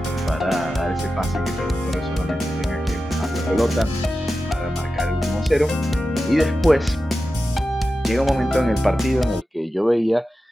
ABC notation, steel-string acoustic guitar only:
X:1
M:4/4
L:1/8
Q:1/4=128
K:Fm
V:1 name="Steel-string acoustic guitar"
[F,,C,F,A,CA] [F,A,A] [F,,C,F,A,CA] [F,A,] [F,A,CA] [F,A,CA] [F,,C,F,A,CA] [F,A,CA] | [E,B,DG] [B,DG] [E,B,DG] [B,DG] [E,B,DG] [B,DG] [E,B,DG] [B,DG] | z8 | z8 |
z8 |]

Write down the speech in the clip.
para dar ese pase y que Ferran Torres solamente tenga que empujar la pelota para marcar el 1 a 0. Y después llega un momento en el partido en el que yo veía